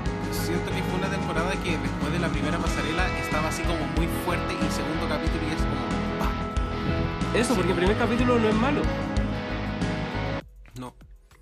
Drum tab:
CC |--------------------------------|x-------x-------x-------x-------|x-------x-------x-------x-------|x-------x-------x-------x-------|
SD |o-o-o-o-o-o-o-o-o-o-o-o-o-oooooo|--------o-----o---------o-------|--------o-----o---------o-------|--------o-----o---------o-------|
BD |o---------------------------o---|o---o-------o---o---------------|o---o-------o---o---------------|o---o-------o---o---------------|